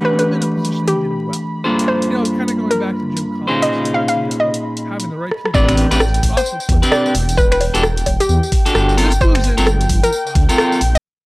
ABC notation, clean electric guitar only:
X:1
M:4/4
L:1/16
Q:"Swing 16ths" 1/4=131
K:Gmix
V:1 name="Clean electric guitar"
[E,A,DGB^f]12- [E,A,DGBf]2 [G,,_B,D=FAc]2- | [G,,_B,DFAc]12- [G,,B,DFAc]2 [_B,,_D_EF_Ac]2- | [_B,,_D_EF_Ac]12 z4 | [CDGB]3 [CDGB] z6 z [CDGB]3 z2 |
z3 [D^FGA] z6 z [DFGA]3 [C=FA_B] z | z3 [CFA_B] z6 z [CFAB]3 z2 |]